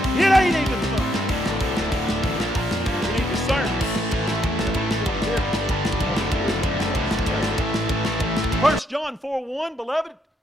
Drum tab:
CC |----------------|----------------|----------------|x---------------|
RD |----------------|----------------|----------------|----x---x---x---|
HH |o---o---o---o---|o---o---o---o---|o---o---o-------|----------------|
SD |--o---o---o---o-|--o---o---o---o-|--o---o---o-o-o-|--o---o---o---o-|
BD |o---o---o---o---|o---o---o---o---|o---o---o---o---|o---o---o--oo---|

CC |----------------|----------------|----------------|
RD |x---x---x---x---|x---x---x---x---|x---x---x---x---|
HH |----------------|----------------|----------------|
SD |--o---o---o---o-|--o---o---o---o-|--o---o---o---o-|
BD |o---o---o--oo---|o---o---o--oo---|o---o---o--oo---|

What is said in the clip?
It ain't even funny. We need discernment to be able to tell the difference between what is real and what is fake. 1 John 4 1, beloved,